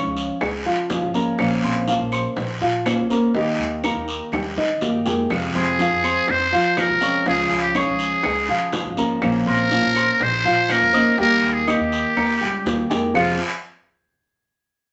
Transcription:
Already playing: F3 G#3 C#4 F4 C#5 C#6
0.04 C#2
0.16 high bongo, short guiro
0.40 C#2 G#3 G#4 G#5, muted nylon-string guitar stroke, high bongo, long guiro, claves
0.65 C#3 F3 F4 F5, high bongo
0.89 F3 G#3 C#4 F4, high bongo, low bongo, short guiro
1.01 G#1
1.14 F3 G#3 A#3 C#4 F4 A#4 A#5, high bongo, short guiro
1.38 A#1 F3 A#3 C#4 F4 C5, high bongo, long guiro, claves
1.63 A#1 C4 C5 C6
1.87 F3 A#3 C#4 F4 C5 F5, high bongo, short guiro
1.99 A#1
2.12 C5 C6, short guiro, claves
2.36 A#1, muted nylon-string guitar stroke, high bongo, long guiro
2.61 A#2 F3 F4 F5
2.85 A#3 C#4 F4 C5, high bongo, low bongo, short guiro, claves
2.97 C#2
3.10 A#3 C#4 F4 A#4 C5 A#5, short guiro
3.34 D#2 D#3 A#3 D#4 G4 D#5, high bongo, long guiro
3.59 D#2
3.83 D#3 A#3 D#4 G4 A#4 A#5, high bongo, short guiro, claves
3.95 D#2
4.08 high bongo, short guiro
4.32 D#2 G3 G4 G5, muted nylon-string guitar stroke, high bongo, long guiro, claves
4.56 D#3 D#4 D#5, high bongo
4.81 G2 D#3 A#3 D#4 G4, low bongo, short guiro
5.05 F2 G#3 A#3 D#4 G4 G#4 G#5, low bongo, short guiro
5.30 F2 C3 F3 G#3 C4 F4, high bongo, long guiro, claves
5.55 F2 C4 G#4 C5 C6
5.79 F3 G#3 C4 F4 F5, high bongo, short guiro
5.91 F2
6.03 C4 C5 C6, short guiro, claves
6.28 F2 C5, muted nylon-string guitar stroke, high bongo, long guiro
6.52 F3 F4 F5
6.77 F3 G#3 C4 F4 A#4, high bongo, low bongo, short guiro, claves
6.89 C2
7.01 F3 G#3 C4 C#4 F4 C#5 C#6, short guiro
7.25 C#2 C#3 F3 G#3 C#4 F4 G#4 F5, high bongo, long guiro
7.50 C#2
7.61 G4
7.74 F3 G#3 C#4 F4 G#4 C#5 C#6, high bongo, short guiro, claves
7.87 C#2
7.99 high bongo, short guiro
8.23 C#2 G#3 G#4 G#5, muted nylon-string guitar stroke, high bongo, long guiro, claves
8.48 C#3 F3 F4 F5, high bongo
8.72 F3 G#3 C#4 F4, high bongo, low bongo, short guiro
8.85 G#1
8.97 F3 G#3 A#3 C#4 F4 A#4 A#5, short guiro
9.21 A#1 F3 A#3 C#4 F4 C5, high bongo, long guiro, claves
9.46 A#1 C4 A#4 C5 C6
9.70 F3 A#3 C#4 F4 C5 F5, high bongo, short guiro
9.83 A#1
9.95 C5 C6, short guiro, claves
10.20 A#1 C5, muted nylon-string guitar stroke, high bongo, long guiro
10.44 A#2 F3 F4 F5
10.68 A#3 C#4 F4 A#4 C5, high bongo, low bongo, short guiro, claves
10.81 F2
10.93 A#3 C#4 D#4 F4 C5 D#5 D#6, short guiro
11.17 D#2 D#3 G3 A#3 D#4 G4 A#4 G5, high bongo, long guiro
11.42 D#2
11.53 G#4
11.66 D#3 A#3 D#4 G4 D#5 D#6, high bongo, short guiro, claves
11.79 D#2
11.92 high bongo, short guiro
12.16 D#2 A#3 A#4 A#5, muted nylon-string guitar stroke, high bongo, long guiro, claves
12.40 C#2 G3 G4 G5, high bongo
12.65 D#2 D#3 A#3 D#4 G4, high bongo, low bongo, short guiro
12.90 F2 G#3 A#3 D#4 G4 G#4 G#5, high bongo, short guiro
13.14 F1 F2 C3 F3 G#3 C4 F4 G#4 C5 F5, low bongo, long guiro, claves

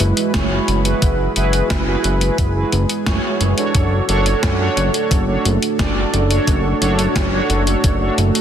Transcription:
Already playing: G#3 E4 F#4 B4
0.00 F#1, closed hi-hat
0.17 closed hi-hat
0.34 F#1 E4 F#4 G#4 C#5, kick, snare, closed hi-hat
0.68 F#1, closed hi-hat
0.85 E4 F#4 G#4 B4, closed hi-hat
1.02 F#1 G#4, kick, closed hi-hat
1.36 F#1 E4 F#4 G#4 B4, closed hi-hat
1.53 closed hi-hat
1.70 F#1, kick, snare, closed hi-hat
1.87 E4 F#4 G#4 B4
2.04 F#1, closed hi-hat
2.21 E4 F#4 G#4 B4, closed hi-hat
2.38 F#1, kick, closed hi-hat
2.56 E4 F#4 G#4 B4
2.72 F#1, closed hi-hat
2.89 closed hi-hat
3.06 F#1 E4 F#4 G#4 C#5, kick, snare, closed hi-hat
3.41 F#1, closed hi-hat
3.58 D4 F#4 A4 C#5, closed hi-hat
3.75 F#1 A3 D4 F#4 A4, kick, closed hi-hat
4.09 F#1 D4 F#4 A4 C#5, closed hi-hat
4.26 closed hi-hat
4.43 F#2, kick, snare, closed hi-hat
4.60 D4 F#4 A4 C#5
4.77 F#1, closed hi-hat
4.94 D4 F#4 A4 C#5, closed hi-hat
5.11 F#1, kick, closed hi-hat
5.28 D4 F#4 A4 C#5
5.45 F#1, closed hi-hat
5.63 closed hi-hat
5.79 F#1 D4 F#4 A4 D5, kick, snare, closed hi-hat
6.13 F#1, closed hi-hat
6.30 D4 F#4 A4 C#5, closed hi-hat
6.47 F#1, kick, closed hi-hat
6.81 F#1 D4 F#4 A4 C#5, closed hi-hat
6.99 closed hi-hat
7.16 F#1, kick, snare, closed hi-hat
7.32 D4 F#4 A4 C#5
7.50 F#1, closed hi-hat
7.67 D4 F#4 A4 C#5, closed hi-hat
7.84 F#1, kick, closed hi-hat
8.01 D4 F#4 A4 C#5
8.18 F#1, closed hi-hat
8.35 closed hi-hat

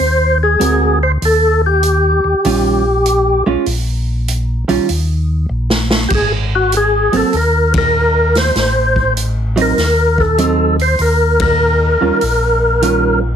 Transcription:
Already playing: C5
0.00 D#2, open hi-hat
0.43 G#4
0.60 D2 G#3 C4 F#4 A#4, closed hi-hat
1.03 C5
1.22 D#2 A4, open hi-hat
1.66 G4
1.83 closed hi-hat
2.24 D#2
2.45 A#1 D#3 G3 C#4 F4, open hi-hat
3.06 closed hi-hat
3.46 A#1 G#3 C#4 F4
3.66 A#1, open hi-hat
4.28 closed hi-hat
4.68 A#1 D#3 G3 C#4 F4, open hi-hat
4.89 D#2, open hi-hat
5.49 A#1
5.70 snare
5.90 snare
6.09 G#1 G4, kick, crash
6.14 G#4
6.55 F#4
6.72 closed hi-hat
6.77 G#4
7.12 G#1 F#3 A#3 C4, open hi-hat
7.17 A4
7.33 D#2 A#4, open hi-hat
7.74 A#4, kick, ride
8.35 C5, snare, open hi-hat
8.55 A1, snare, open hi-hat
8.96 kick
9.17 closed hi-hat
9.56 F#3 C4 D#4, open hi-hat
9.62 A#4
9.77 D#2, snare, open hi-hat
10.18 A4, kick
10.38 F#3 C4 D#4, closed hi-hat
10.79 C5, open hi-hat
10.99 D#2 A#4, open hi-hat
11.40 A#4, kick, ride
12.01 D#2 D#3 G3 C#4 F4
12.21 A#1, open hi-hat
12.82 D#3 G3 C#4 F4, closed hi-hat

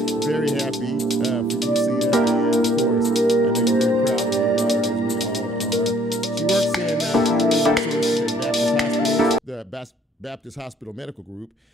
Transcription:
Already playing: A#3 D4 E4 G4 A4 E5 A5
0.08 closed hi-hat, shaker
0.22 closed hi-hat, shaker
0.48 closed hi-hat, shaker
0.59 closed hi-hat, shaker
0.73 closed hi-hat, shaker
1.00 shaker
1.11 closed hi-hat, shaker
1.25 closed hi-hat, shaker
1.50 closed hi-hat, shaker
1.62 D5, closed hi-hat, shaker
1.76 closed hi-hat, shaker
2.01 closed hi-hat, shaker
2.12 A#3 D4 E4 G4 A#4 G5 A#5, closed hi-hat, shaker
2.27 closed hi-hat, shaker
2.53 closed hi-hat, shaker
2.57 D5
2.64 closed hi-hat, shaker
2.78 closed hi-hat, shaker
2.90 A4
3.05 shaker
3.15 A#4, closed hi-hat, shaker
3.30 closed hi-hat, shaker
3.55 closed hi-hat, shaker
3.67 C5, closed hi-hat, shaker
3.81 closed hi-hat, shaker
4.07 closed hi-hat, shaker
4.18 D5, closed hi-hat, shaker
4.32 closed hi-hat, shaker
4.58 closed hi-hat, shaker
4.70 closed hi-hat, shaker
4.84 closed hi-hat, shaker
5.10 shaker
5.21 closed hi-hat, shaker
5.35 closed hi-hat, shaker
5.60 closed hi-hat, shaker
5.72 A#4, closed hi-hat, shaker
5.86 closed hi-hat, shaker
6.12 closed hi-hat, shaker
6.23 A#3 D4 E4 G4 A#4 D5 A5, closed hi-hat
6.37 closed hi-hat
6.49 open hi-hat
6.62 E5, closed hi-hat
6.74 finger snap, closed hi-hat
6.88 closed hi-hat
6.97 E5 A5, open hi-hat
7.14 A#3 D4 E4 G4 A4
7.26 closed hi-hat
7.40 closed hi-hat
7.51 open hi-hat
7.65 A#3 D4 E4 G4 A4, closed hi-hat
7.77 A#4, finger snap, closed hi-hat
7.91 closed hi-hat
8.03 open hi-hat
8.17 closed hi-hat
8.28 D5, closed hi-hat
8.42 closed hi-hat
8.54 open hi-hat
8.68 closed hi-hat
8.79 finger snap, closed hi-hat
8.93 closed hi-hat
8.99 F5
9.05 E5, open hi-hat
9.19 A#3 D4 E4 G4 A4
9.31 closed hi-hat

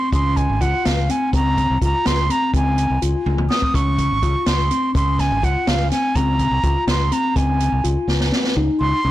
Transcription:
Already playing: C4 C6
0.12 C#2 C#4 C6, kick, closed hi-hat
0.37 G#5, kick, closed hi-hat
0.50 G#1
0.61 C#2 F4 F#5, kick, closed hi-hat
0.85 C#2 F5, snare, closed hi-hat
1.09 C4 G#5, closed hi-hat
1.33 C#2 C4 A#5, kick, closed hi-hat
1.57 kick, closed hi-hat
1.70 C2
1.82 C#2 F4 A#5, kick, closed hi-hat
2.06 C#2 C6, snare, closed hi-hat
2.29 C4 A#5, closed hi-hat
2.53 C#2 C4 G#5, kick, closed hi-hat
2.78 closed hi-hat
2.90 C2
3.02 C#2 F4, closed hi-hat
3.26 C#2, high tom
3.38 mid tom
3.50 C4 D#6, snare
3.62 kick
3.74 C#2 C#4 C#6, kick, closed hi-hat
3.98 kick, closed hi-hat
4.11 G#1
4.22 C#2 F4, kick, closed hi-hat
4.46 C#2 C6, snare, closed hi-hat
4.71 C4, closed hi-hat
4.95 C#2 C#4 C6, kick, closed hi-hat
5.19 G#5, kick, snare, closed hi-hat
5.31 G#1
5.43 C#2 F4 F#5, kick, closed hi-hat
5.67 C#2 F5, snare, closed hi-hat
5.91 C4 G#5, snare, closed hi-hat
6.15 C#2 C4 A#5, kick, closed hi-hat
6.39 kick, closed hi-hat
6.51 C2
6.63 C#2 F4, kick, closed hi-hat
6.87 C#2 C6, snare, closed hi-hat
7.12 C4 A#5, closed hi-hat
7.36 C#2 C4 G#5, kick, closed hi-hat
7.60 closed hi-hat
7.72 C2
7.84 C#2 F4, closed hi-hat
8.08 C#2, snare
8.21 snare
8.32 C4, snare
8.44 snare
8.57 C#2 D#4
8.80 C#2 C6
9.04 C2 C#4

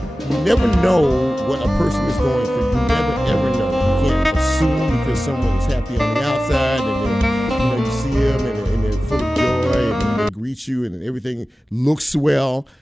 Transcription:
0.03 D2
0.19 snare
0.30 C4, snare
0.47 C4, snare
0.57 G1 A#3, kick, crash
0.73 A#3, kick, ride
1.01 F1 C4
1.10 D2, kick, open hi-hat
1.37 closed hi-hat
1.54 snare
1.64 G1 D4, kick, open hi-hat
1.91 D4, closed hi-hat
2.08 snare
2.18 D2 B3, kick, open hi-hat
2.45 B3, closed hi-hat
2.61 kick, open hi-hat
2.72 C2 A#3, kick, open hi-hat
2.89 A#3, kick, ride
3.16 B1 C4, open hi-hat
3.27 G1, kick, open hi-hat
3.54 closed hi-hat
3.70 C4, open hi-hat
3.80 F1, kick, open hi-hat
4.08 D#4, closed hi-hat
4.24 C2 D#4
4.35 C2 D#4, kick, open hi-hat
4.61 C4, closed hi-hat
4.77 C4, muted upright bass stroke, open hi-hat
4.88 A#1 A#3, kick, open hi-hat
5.05 A#3
5.14 F2, closed hi-hat
5.32 C4
5.42 F1, kick, open hi-hat
5.69 closed hi-hat
5.85 muted upright bass stroke, open hi-hat
5.96 A1 D4, kick, open hi-hat
6.15 D4
6.24 D4, closed hi-hat
6.50 D2 C4, kick, open hi-hat
6.78 C4, closed hi-hat
6.94 muted upright bass stroke, open hi-hat
7.04 G1 A#3, kick, open hi-hat
7.21 A#3, kick, ride
7.48 D2 C4, snare
7.58 A#1 C4, kick, open hi-hat
7.77 A3
7.85 closed hi-hat
8.02 open hi-hat
8.12 A#1 G#3, kick, open hi-hat
8.39 A1, closed hi-hat
8.55 open hi-hat
8.65 F#1, kick, open hi-hat
8.92 closed hi-hat
9.03 A#1
9.08 C#2 D4, open hi-hat
9.19 D#2 D#4, kick, ride
9.36 D#4, snare, ride
9.46 F2, hi-hat pedal
9.63 C#4, snare, ride
9.73 C#2, kick, ride
9.91 A#3
10.00 G#1, kick, hi-hat pedal, ride
10.17 G#3

